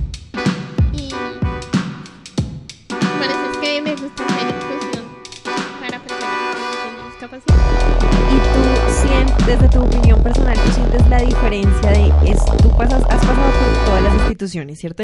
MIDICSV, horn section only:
0, 0, Header, 1, 2, 480
1, 0, Start_track
1, 0, Key_signature, 1, "minor"
1, 0, Tempo, 638298
1, 1788, Time_signature, 4, 2, 24, 8
1, 10775, End_track
2, 0, Start_track
2, 0, Title_t, "Horn section"
2, 0, Program_c, 0, 61
2, 262, Note_on_c, 0, 59, 95
2, 262, Note_on_c, 0, 62, 94
2, 262, Note_on_c, 0, 66, 85
2, 262, Note_on_c, 0, 67, 86
2, 262, Note_on_c, 0, 71, 103
2, 331, Note_off_c, 0, 59, 0
2, 331, Note_off_c, 0, 62, 0
2, 331, Note_off_c, 0, 66, 0
2, 331, Note_off_c, 0, 67, 0
2, 331, Note_off_c, 0, 71, 0
2, 833, Note_on_c, 0, 59, 80
2, 833, Note_on_c, 0, 62, 77
2, 833, Note_on_c, 0, 67, 71
2, 833, Note_on_c, 0, 71, 86
2, 834, Note_on_c, 0, 66, 71
2, 950, Note_off_c, 0, 59, 0
2, 950, Note_off_c, 0, 62, 0
2, 950, Note_off_c, 0, 67, 0
2, 950, Note_off_c, 0, 71, 0
2, 951, Note_off_c, 0, 66, 0
2, 1071, Note_on_c, 0, 62, 80
2, 1072, Note_on_c, 0, 66, 74
2, 1072, Note_on_c, 0, 67, 76
2, 1073, Note_on_c, 0, 59, 81
2, 1073, Note_on_c, 0, 71, 89
2, 1189, Note_off_c, 0, 62, 0
2, 1190, Note_off_c, 0, 59, 0
2, 1190, Note_off_c, 0, 66, 0
2, 1190, Note_off_c, 0, 67, 0
2, 1190, Note_off_c, 0, 71, 0
2, 2182, Note_on_c, 0, 62, 92
2, 2182, Note_on_c, 0, 66, 87
2, 2182, Note_on_c, 0, 67, 86
2, 2183, Note_on_c, 0, 59, 95
2, 2183, Note_on_c, 0, 71, 103
2, 2735, Note_off_c, 0, 62, 0
2, 2735, Note_off_c, 0, 66, 0
2, 2736, Note_off_c, 0, 59, 0
2, 2736, Note_off_c, 0, 67, 0
2, 2736, Note_off_c, 0, 71, 0
2, 3143, Note_on_c, 0, 59, 95
2, 3143, Note_on_c, 0, 67, 85
2, 3143, Note_on_c, 0, 71, 103
2, 3144, Note_on_c, 0, 62, 95
2, 3144, Note_on_c, 0, 66, 90
2, 3696, Note_off_c, 0, 59, 0
2, 3696, Note_off_c, 0, 62, 0
2, 3696, Note_off_c, 0, 66, 0
2, 3696, Note_off_c, 0, 67, 0
2, 3696, Note_off_c, 0, 71, 0
2, 4103, Note_on_c, 0, 59, 98
2, 4103, Note_on_c, 0, 71, 106
2, 4104, Note_on_c, 0, 66, 88
2, 4104, Note_on_c, 0, 67, 85
2, 4105, Note_on_c, 0, 62, 96
2, 4176, Note_off_c, 0, 59, 0
2, 4176, Note_off_c, 0, 67, 0
2, 4176, Note_off_c, 0, 71, 0
2, 4177, Note_off_c, 0, 62, 0
2, 4177, Note_off_c, 0, 66, 0
2, 4582, Note_on_c, 0, 67, 89
2, 4583, Note_on_c, 0, 59, 99
2, 4583, Note_on_c, 0, 62, 96
2, 4583, Note_on_c, 0, 66, 89
2, 4583, Note_on_c, 0, 71, 107
2, 4655, Note_off_c, 0, 67, 0
2, 4656, Note_off_c, 0, 59, 0
2, 4656, Note_off_c, 0, 62, 0
2, 4656, Note_off_c, 0, 66, 0
2, 4656, Note_off_c, 0, 71, 0
2, 4670, Note_on_c, 0, 59, 101
2, 4670, Note_on_c, 0, 71, 110
2, 4671, Note_on_c, 0, 62, 97
2, 4671, Note_on_c, 0, 66, 90
2, 4671, Note_on_c, 0, 67, 88
2, 4895, Note_off_c, 0, 59, 0
2, 4895, Note_off_c, 0, 66, 0
2, 4895, Note_off_c, 0, 71, 0
2, 4896, Note_off_c, 0, 62, 0
2, 4896, Note_off_c, 0, 67, 0
2, 4912, Note_on_c, 0, 62, 100
2, 4912, Note_on_c, 0, 66, 89
2, 4912, Note_on_c, 0, 67, 91
2, 4913, Note_on_c, 0, 59, 99
2, 4913, Note_on_c, 0, 71, 107
2, 5136, Note_off_c, 0, 59, 0
2, 5136, Note_off_c, 0, 62, 0
2, 5136, Note_off_c, 0, 66, 0
2, 5136, Note_off_c, 0, 67, 0
2, 5136, Note_off_c, 0, 71, 0
2, 5631, Note_on_c, 0, 59, 105
2, 5631, Note_on_c, 0, 66, 95
2, 5631, Note_on_c, 0, 67, 98
2, 5631, Note_on_c, 0, 71, 114
2, 5632, Note_on_c, 0, 62, 107
2, 5960, Note_off_c, 0, 66, 0
2, 5960, Note_off_c, 0, 67, 0
2, 5961, Note_off_c, 0, 59, 0
2, 5961, Note_off_c, 0, 62, 0
2, 5961, Note_off_c, 0, 71, 0
2, 6022, Note_on_c, 0, 59, 106
2, 6022, Note_on_c, 0, 62, 108
2, 6022, Note_on_c, 0, 66, 94
2, 6022, Note_on_c, 0, 67, 98
2, 6022, Note_on_c, 0, 71, 115
2, 6808, Note_off_c, 0, 59, 0
2, 6808, Note_off_c, 0, 62, 0
2, 6808, Note_off_c, 0, 66, 0
2, 6808, Note_off_c, 0, 71, 0
2, 6809, Note_off_c, 0, 67, 0
2, 6831, Note_on_c, 0, 59, 96
2, 6831, Note_on_c, 0, 71, 105
2, 6832, Note_on_c, 0, 62, 97
2, 6832, Note_on_c, 0, 66, 90
2, 6832, Note_on_c, 0, 67, 89
2, 6905, Note_off_c, 0, 59, 0
2, 6905, Note_off_c, 0, 62, 0
2, 6905, Note_off_c, 0, 66, 0
2, 6905, Note_off_c, 0, 67, 0
2, 6905, Note_off_c, 0, 71, 0
2, 7942, Note_on_c, 0, 59, 96
2, 7942, Note_on_c, 0, 66, 89
2, 7942, Note_on_c, 0, 67, 90
2, 7942, Note_on_c, 0, 71, 105
2, 7943, Note_on_c, 0, 62, 98
2, 8011, Note_off_c, 0, 59, 0
2, 8011, Note_off_c, 0, 62, 0
2, 8011, Note_off_c, 0, 66, 0
2, 8011, Note_off_c, 0, 67, 0
2, 8011, Note_off_c, 0, 71, 0
2, 8510, Note_on_c, 0, 67, 73
2, 8511, Note_on_c, 0, 59, 81
2, 8511, Note_on_c, 0, 62, 81
2, 8511, Note_on_c, 0, 66, 75
2, 8511, Note_on_c, 0, 71, 88
2, 8629, Note_off_c, 0, 59, 0
2, 8629, Note_off_c, 0, 62, 0
2, 8629, Note_off_c, 0, 66, 0
2, 8629, Note_off_c, 0, 67, 0
2, 8629, Note_off_c, 0, 71, 0
2, 8752, Note_on_c, 0, 59, 86
2, 8752, Note_on_c, 0, 62, 86
2, 8752, Note_on_c, 0, 66, 76
2, 8752, Note_on_c, 0, 67, 76
2, 8752, Note_on_c, 0, 71, 94
2, 8870, Note_off_c, 0, 59, 0
2, 8870, Note_off_c, 0, 62, 0
2, 8870, Note_off_c, 0, 66, 0
2, 8870, Note_off_c, 0, 67, 0
2, 8870, Note_off_c, 0, 71, 0
2, 9861, Note_on_c, 0, 62, 106
2, 9862, Note_on_c, 0, 59, 109
2, 9862, Note_on_c, 0, 66, 98
2, 9862, Note_on_c, 0, 67, 97
2, 9862, Note_on_c, 0, 71, 119
2, 10648, Note_off_c, 0, 59, 0
2, 10648, Note_off_c, 0, 62, 0
2, 10648, Note_off_c, 0, 66, 0
2, 10648, Note_off_c, 0, 67, 0
2, 10648, Note_off_c, 0, 71, 0
2, 10668, Note_on_c, 0, 59, 102
2, 10668, Note_on_c, 0, 71, 110
2, 10669, Note_on_c, 0, 62, 99
2, 10669, Note_on_c, 0, 67, 88
2, 10670, Note_on_c, 0, 66, 88
2, 10743, Note_off_c, 0, 59, 0
2, 10743, Note_off_c, 0, 62, 0
2, 10743, Note_off_c, 0, 67, 0
2, 10743, Note_off_c, 0, 71, 0
2, 10744, Note_off_c, 0, 66, 0
2, 10775, End_track
0, 0, End_of_file